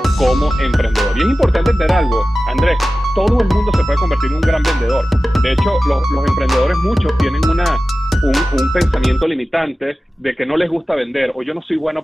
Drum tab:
CC |x---------------|----------------|----------------|----------------|
HH |----------------|----------------|----------------|----------------|
CP |--------x-------|--------x-------|--------x-------|--------x-------|
SD |-------------r--|-------------r--|-------------r--|-------------r--|
BD |o-----o-----o-o-|o-----o-----o-o-|o-----o-----o-o-|o-----o-----o-o-|

CC |----------------|
HH |x-x-x-x-x-x-x-x-|
CP |--------x-------|
SD |-------------r--|
BD |o-----o-----o-o-|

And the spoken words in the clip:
como emprendedor. Y es importante entender algo, Andrés, todo el mundo se puede convertir en un gran vendedor. De hecho, los, emprendedores muchos tienen una, un, un, pensamiento limitante de que no les gusta vender o yo no soy bueno